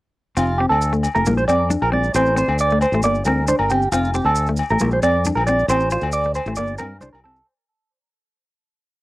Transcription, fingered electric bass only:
0, 0, Header, 1, 2, 480
1, 0, Start_track
1, 0, Key_signature, -1, "major"
1, 0, Tempo, 444115
1, 407, Time_signature, 4, 2, 24, 8
1, 9754, End_track
2, 0, Start_track
2, 0, Title_t, "Fingered electric bass"
2, 0, Program_c, 0, 33
2, 398, Note_on_c, 0, 29, 99
2, 696, Note_off_c, 0, 29, 0
2, 759, Note_on_c, 0, 38, 86
2, 1152, Note_off_c, 0, 38, 0
2, 1252, Note_on_c, 0, 29, 90
2, 1346, Note_off_c, 0, 29, 0
2, 1368, Note_on_c, 0, 34, 94
2, 1562, Note_off_c, 0, 34, 0
2, 1597, Note_on_c, 0, 41, 75
2, 1895, Note_off_c, 0, 41, 0
2, 1966, Note_on_c, 0, 34, 83
2, 2256, Note_off_c, 0, 34, 0
2, 2319, Note_on_c, 0, 33, 108
2, 2615, Note_off_c, 0, 33, 0
2, 2681, Note_on_c, 0, 38, 86
2, 3072, Note_off_c, 0, 38, 0
2, 3156, Note_on_c, 0, 33, 88
2, 3255, Note_off_c, 0, 33, 0
2, 3271, Note_on_c, 0, 31, 102
2, 3471, Note_off_c, 0, 31, 0
2, 3513, Note_on_c, 0, 38, 85
2, 3811, Note_off_c, 0, 38, 0
2, 3882, Note_on_c, 0, 31, 78
2, 4172, Note_off_c, 0, 31, 0
2, 4235, Note_on_c, 0, 29, 96
2, 4531, Note_off_c, 0, 29, 0
2, 4588, Note_on_c, 0, 38, 86
2, 4983, Note_off_c, 0, 38, 0
2, 5083, Note_on_c, 0, 33, 94
2, 5177, Note_off_c, 0, 33, 0
2, 5195, Note_on_c, 0, 34, 95
2, 5391, Note_off_c, 0, 34, 0
2, 5430, Note_on_c, 0, 41, 81
2, 5728, Note_off_c, 0, 41, 0
2, 5788, Note_on_c, 0, 34, 73
2, 6083, Note_off_c, 0, 34, 0
2, 6140, Note_on_c, 0, 33, 109
2, 6442, Note_off_c, 0, 33, 0
2, 6504, Note_on_c, 0, 38, 87
2, 6900, Note_off_c, 0, 38, 0
2, 6981, Note_on_c, 0, 33, 95
2, 7084, Note_off_c, 0, 33, 0
2, 7103, Note_on_c, 0, 31, 94
2, 7304, Note_off_c, 0, 31, 0
2, 7353, Note_on_c, 0, 43, 79
2, 7550, Note_off_c, 0, 43, 0
2, 7591, Note_on_c, 0, 36, 101
2, 7694, Note_off_c, 0, 36, 0
2, 9754, End_track
0, 0, End_of_file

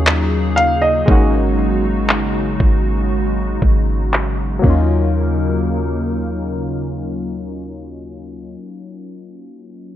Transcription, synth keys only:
0, 0, Header, 1, 2, 480
1, 0, Start_track
1, 0, Key_signature, -6, "minor"
1, 0, Tempo, 1016949
1, 508, Time_signature, 4, 2, 24, 8
1, 4700, End_track
2, 0, Start_track
2, 0, Title_t, "Synth keys"
2, 0, Program_c, 0, 88
2, 0, Control_c, 0, 64, 127
2, 0, Note_on_c, 0, 54, 47
2, 0, Note_on_c, 0, 58, 45
2, 0, Note_on_c, 0, 61, 46
2, 0, Note_on_c, 0, 63, 44
2, 0, Note_on_c, 0, 68, 51
2, 499, Note_on_c, 0, 56, 64
2, 500, Note_off_c, 0, 58, 0
2, 506, Note_on_c, 0, 58, 58
2, 507, Note_off_c, 0, 54, 0
2, 507, Note_off_c, 0, 61, 0
2, 512, Note_off_c, 0, 63, 0
2, 512, Note_on_c, 0, 61, 59
2, 514, Note_off_c, 0, 68, 0
2, 514, Control_c, 0, 64, 0
2, 518, Note_on_c, 0, 63, 61
2, 525, Note_on_c, 0, 66, 70
2, 593, Control_c, 0, 64, 127
2, 2165, Note_off_c, 0, 56, 0
2, 2168, Note_off_c, 0, 58, 0
2, 2168, Note_on_c, 0, 54, 71
2, 2171, Note_off_c, 0, 61, 0
2, 2174, Note_off_c, 0, 63, 0
2, 2178, Note_off_c, 0, 66, 0
2, 2180, Note_on_c, 0, 58, 68
2, 2193, Note_on_c, 0, 61, 67
2, 2195, Control_c, 0, 64, 0
2, 2205, Note_on_c, 0, 63, 68
2, 2218, Note_on_c, 0, 65, 80
2, 2272, Control_c, 0, 64, 127
2, 2434, Control_c, 0, 64, 0
2, 2529, Control_c, 0, 64, 127
2, 4019, Note_off_c, 0, 54, 0
2, 4032, Note_off_c, 0, 58, 0
2, 4045, Note_off_c, 0, 61, 0
2, 4057, Note_off_c, 0, 63, 0
2, 4069, Note_off_c, 0, 65, 0
2, 4700, End_track
0, 0, End_of_file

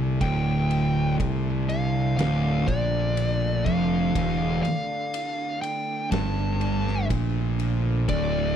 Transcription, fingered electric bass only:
0, 0, Header, 1, 2, 480
1, 0, Start_track
1, 0, Key_signature, -1, "minor"
1, 0, Tempo, 985222
1, 102, Time_signature, 4, 2, 24, 8
1, 4168, End_track
2, 0, Start_track
2, 0, Title_t, "Fingered electric bass"
2, 0, Program_c, 0, 33
2, 0, Note_on_c, 0, 36, 95
2, 85, Note_off_c, 0, 36, 0
2, 101, Note_on_c, 0, 26, 94
2, 563, Note_off_c, 0, 26, 0
2, 584, Note_on_c, 0, 36, 93
2, 1045, Note_off_c, 0, 36, 0
2, 1058, Note_on_c, 0, 26, 84
2, 1284, Note_off_c, 0, 26, 0
2, 1303, Note_on_c, 0, 34, 93
2, 1764, Note_off_c, 0, 34, 0
2, 1782, Note_on_c, 0, 29, 95
2, 2006, Note_off_c, 0, 29, 0
2, 2022, Note_on_c, 0, 28, 95
2, 2246, Note_off_c, 0, 28, 0
2, 2981, Note_on_c, 0, 31, 90
2, 3441, Note_off_c, 0, 31, 0
2, 3461, Note_on_c, 0, 34, 95
2, 3920, Note_off_c, 0, 34, 0
2, 3940, Note_on_c, 0, 26, 93
2, 4168, Note_off_c, 0, 26, 0
2, 4168, End_track
0, 0, End_of_file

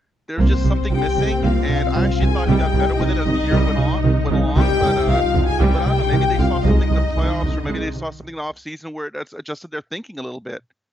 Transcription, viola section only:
0, 0, Header, 1, 2, 480
1, 0, Start_track
1, 0, Tempo, 521739
1, 359, Time_signature, 4, 2, 24, 8
1, 9934, End_track
2, 0, Start_track
2, 0, Title_t, "Viola section"
2, 0, Program_c, 0, 48
2, 352, Note_on_c, 0, 58, 54
2, 353, Note_on_c, 0, 60, 51
2, 578, Note_off_c, 0, 58, 0
2, 588, Note_on_c, 0, 48, 36
2, 662, Note_off_c, 0, 48, 0
2, 832, Note_on_c, 0, 53, 42
2, 906, Note_off_c, 0, 53, 0
2, 1074, Note_on_c, 0, 48, 35
2, 1148, Note_off_c, 0, 48, 0
2, 1315, Note_on_c, 0, 58, 53
2, 1540, Note_off_c, 0, 58, 0
2, 1801, Note_on_c, 0, 53, 46
2, 1875, Note_off_c, 0, 53, 0
2, 2038, Note_on_c, 0, 48, 48
2, 2111, Note_off_c, 0, 48, 0
2, 2239, Note_off_c, 0, 60, 0
2, 2283, Note_on_c, 0, 63, 60
2, 2286, Note_on_c, 0, 55, 67
2, 2506, Note_off_c, 0, 55, 0
2, 2522, Note_on_c, 0, 51, 44
2, 2595, Note_off_c, 0, 51, 0
2, 2757, Note_on_c, 0, 51, 55
2, 2830, Note_off_c, 0, 51, 0
2, 3001, Note_on_c, 0, 51, 49
2, 3074, Note_off_c, 0, 51, 0
2, 3240, Note_on_c, 0, 55, 70
2, 3463, Note_off_c, 0, 55, 0
2, 3728, Note_on_c, 0, 51, 61
2, 3802, Note_off_c, 0, 51, 0
2, 3967, Note_on_c, 0, 51, 65
2, 4041, Note_off_c, 0, 51, 0
2, 4198, Note_on_c, 0, 55, 78
2, 4422, Note_off_c, 0, 55, 0
2, 4437, Note_on_c, 0, 50, 59
2, 4511, Note_off_c, 0, 50, 0
2, 4674, Note_on_c, 0, 51, 61
2, 4748, Note_off_c, 0, 51, 0
2, 4915, Note_on_c, 0, 50, 51
2, 4989, Note_off_c, 0, 50, 0
2, 5155, Note_on_c, 0, 55, 88
2, 5380, Note_off_c, 0, 55, 0
2, 5638, Note_on_c, 0, 51, 65
2, 5712, Note_off_c, 0, 51, 0
2, 5872, Note_on_c, 0, 50, 57
2, 5946, Note_off_c, 0, 50, 0
2, 6101, Note_off_c, 0, 63, 0
2, 6112, Note_on_c, 0, 63, 64
2, 6113, Note_on_c, 0, 56, 67
2, 6339, Note_off_c, 0, 56, 0
2, 6355, Note_on_c, 0, 48, 48
2, 6429, Note_off_c, 0, 48, 0
2, 6594, Note_on_c, 0, 51, 54
2, 6667, Note_off_c, 0, 51, 0
2, 6833, Note_on_c, 0, 48, 54
2, 6907, Note_off_c, 0, 48, 0
2, 7074, Note_on_c, 0, 56, 77
2, 7300, Note_off_c, 0, 56, 0
2, 7559, Note_on_c, 0, 51, 53
2, 7633, Note_off_c, 0, 51, 0
2, 7796, Note_on_c, 0, 48, 52
2, 7817, Note_off_c, 0, 63, 0
2, 7870, Note_off_c, 0, 48, 0
2, 9934, End_track
0, 0, End_of_file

